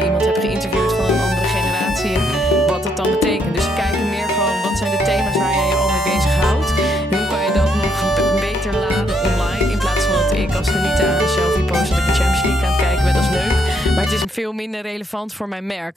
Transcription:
Already playing: D2 D4
0.01 high bongo
0.20 A3, high bongo
0.37 high bongo, low bongo
0.47 A#1
0.55 C#4
0.73 A1 A3 C#5, high bongo
0.91 E5, high bongo
1.00 A1
1.09 C#4 G5, high bongo
1.27 high bongo
1.33 A5
1.44 E4, high bongo
1.63 C#4, high bongo
1.81 high bongo, low bongo
1.89 A1
1.98 F#4 E5
2.15 D2 D#5, high bongo
2.34 D4 D5, high bongo
2.43 D2
2.51 high bongo
2.69 F#4, high bongo
2.87 high bongo
3.05 A3, high bongo
3.22 F#2, low bongo
3.40 D2 A#3, low bongo
3.57 D#2 G3 D#5, high bongo
3.76 G5, high bongo
3.84 D#2
3.93 A#3 A5, high bongo, claves
4.11 high bongo
4.19 A#5
4.29 D#4, high bongo, claves
4.47 A#3, high bongo
4.65 high bongo, low bongo
4.74 G2
4.82 D4 A5
5.00 C2 G5, high bongo, claves
5.18 C4 A5, high bongo
5.26 C2
5.35 A#5, high bongo
5.53 D4, high bongo, claves
5.61 C6
5.72 high bongo
5.89 G3, high bongo
6.07 high bongo, low bongo, claves
6.15 C#2
6.24 D4 A5
6.42 D2 A3 C5, high bongo
6.61 D5, high bongo
6.68 D2
6.77 D4, high bongo, claves
6.96 high bongo
7.13 F#4 F#5, high bongo, claves
7.30 D4 A#4, high bongo
7.48 C5, high bongo, low bongo
7.56 D2
7.66 G4 D5
7.83 G1, high bongo, claves
8.02 D4, high bongo
8.11 G1
8.20 high bongo
8.37 G4, high bongo, claves
8.55 high bongo
8.72 A#1 A3, high bongo
8.90 A1 F#5, high bongo, low bongo, claves
9.08 G1 D4 F5
9.25 G1 A#3, high bongo
9.43 high bongo
9.51 G1
9.60 G1 F4, high bongo, claves
9.79 D5, high bongo
9.96 D4, high bongo, claves
10.14 G1, high bongo
10.32 A#4, high bongo, low bongo
10.49 G1 F#4 F5
10.58 C2
10.67 D2 F#5, high bongo, claves
10.84 D4, high bongo
10.94 D2
11.02 D2, high bongo
11.20 A4 D5, high bongo, claves
11.38 high bongo
11.55 D2 F#4, high bongo
11.74 G5, high bongo, low bongo, claves
11.91 D2 C4 F5
12.00 D2
12.09 C2 C4, high bongo
12.26 high bongo
12.35 C2
12.44 C2 G4, high bongo, claves
12.62 D#5, high bongo
12.79 D#4 F5, high bongo, claves
12.97 C2 G5, high bongo
13.15 C5, high bongo, low bongo
13.33 C2 A4 F#5
13.42 A1
13.50 D2, high bongo, claves
13.68 F#4 F#5, high bongo
13.76 D2 D#5
13.84 D2 F#5, high bongo
14.03 C5 D5, high bongo, claves
14.22 high bongo

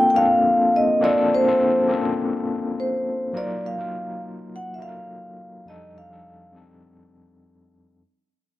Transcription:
Already playing: A#3 C4 D4 F4 A4
0.10 A#3 G5
0.15 C4 D4 F4 A4 F5
0.76 D#5
1.01 A#3 C4 D4 F4 A4 D5
1.34 C5
1.44 A#3 C4 D4 F4
1.49 A4
1.88 A#3 C4 C#4 F4 A4
1.97 D4
2.80 C5
3.33 F#3 A#3 D#4 F4 A#4 D5
3.66 F5
3.77 F#3 A#3 D#4 F4 A#4
4.56 F#5
4.74 E5
4.78 F#3 A#3 D#4 F4 F5
4.82 A4
4.89 A#4
5.65 F2 G3 C4 D4 D#4 A4 D#5
5.98 F5
6.09 F2 G3 C4 D4 D#4 A4
6.53 F2 G3 C4 D4 D#4
6.57 A4

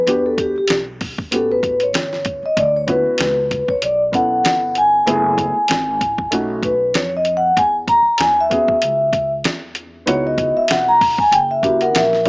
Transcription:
Already playing: B4
0.06 E2 B3 D4 F#4 G4, closed hi-hat
0.26 A4
0.38 G4, kick, closed hi-hat
0.56 G4, muted upright bass stroke
0.68 B1, snare, closed hi-hat
1.01 kick, open hi-hat
1.18 muted upright bass stroke, kick
1.31 A1 B3 C#4 F#4 G4 A4, closed hi-hat
1.52 B4
1.63 kick, closed hi-hat
1.80 C#5, closed hi-hat
1.93 G1, snare, closed hi-hat
2.13 snare
2.25 kick, closed hi-hat
2.43 D#5, muted upright bass stroke
2.57 D2 D5, kick, closed hi-hat
2.76 C#5
2.87 B3 C#4 E4 F#4 B4, kick, closed hi-hat
3.06 muted upright bass stroke
3.18 C#2, snare, closed hi-hat
3.51 kick, closed hi-hat
3.68 C#5, kick
3.82 B1 D5, closed hi-hat
4.12 B3 C#4 E4 A4 F#5, kick, closed hi-hat
4.44 G1, snare, closed hi-hat
4.75 G#5, closed hi-hat
5.06 F#1 A3 B3 E4 G#4, closed hi-hat
5.38 kick, closed hi-hat
5.57 muted upright bass stroke
5.68 G#1, snare, closed hi-hat
6.01 A1, kick, closed hi-hat
6.18 kick
6.31 B1 A3 C#4 D#4 F#4, closed hi-hat
6.63 B4, kick, closed hi-hat
6.94 F2 C#5, snare, closed hi-hat
7.17 D#5
7.25 closed hi-hat
7.37 F#5
7.57 E2 G#5, kick, closed hi-hat
7.88 A#5, kick, closed hi-hat
8.06 muted upright bass stroke
8.18 D#2 G#5, snare, closed hi-hat
8.41 E5
8.50 B3 C#4 F#4 G#4, kick, closed hi-hat
8.68 muted upright bass stroke, kick
8.82 C#2, closed hi-hat
9.13 kick, closed hi-hat
9.44 E2, snare, closed hi-hat
9.75 closed hi-hat
10.06 C#2 B3 D#4 E4 F#4 C#5, closed hi-hat
10.27 D#5
10.38 kick, closed hi-hat
10.57 E5, muted upright bass stroke
10.68 B1 F#5, snare, closed hi-hat
10.89 A#5
11.01 kick, open hi-hat
11.18 G#5, muted upright bass stroke, kick
11.31 F#1 G5, closed hi-hat
11.51 E5
11.62 A#3 C#4 E4 F#4 G4, kick, closed hi-hat
11.81 A#4 F#5, closed hi-hat
11.94 A#1 E5, snare, closed hi-hat
12.13 snare
12.24 A#3 C#4

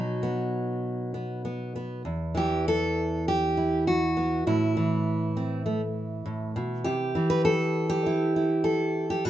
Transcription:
Already playing: B2 F#3 D#4
0.23 B3
1.14 B3
1.45 B3
1.76 B3
2.05 E2
2.35 E3 G4
2.68 A4
3.28 G4
3.57 E4
3.87 F#4
4.17 B3
4.47 A2 E4
4.77 E3
5.37 C4
5.66 A3
6.26 A2
6.56 B2
6.84 C3 G4
7.15 E3
7.30 B4
7.45 A4
7.90 G4
8.06 E4
8.36 E4
8.64 A4
9.10 G4
9.25 B2 F#4

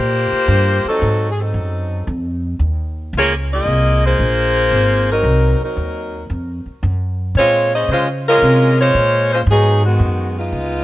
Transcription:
Already playing: A#2 A#3 F4 G4 C5
0.32 muted upright bass stroke
0.48 G2
0.85 F#3 C4 D#4 A4, muted upright bass stroke
1.02 G#2
1.31 G#4
1.40 F#3 C4 D#4 A4
1.54 F#2
2.07 F2
2.59 D#2
3.13 C#2
3.17 A#3 F4 G#4 C#5
3.53 A#3 F4 G#4 D#5
3.66 C2
4.05 A#3 F4 G#4 C5
4.19 A#1
4.71 G#1
5.10 F#3 C4 D#4 A#4
5.23 C2
5.60 F#3 C4 D#4 A#4, muted upright bass stroke
5.76 D#2
6.30 F2
6.66 muted upright bass stroke
6.83 F#2
7.35 A#2 G#3 C4 F4 C#5
7.74 C#4 G#4 C5 D#5
7.88 C#3 G#3 C#4 F4 C5
8.27 G#3 C#4 F4 A#4
8.42 C3
8.81 G#3 F4 C5 C#5
8.94 A#2
9.33 G#3 C#4 F4 C5
9.47 G#2 F#3 B3 D#4 G#4
9.85 D#3 G#3 B3 F#4
10.00 F#2
10.39 G#3 B3 D#4 F4
10.52 C#2

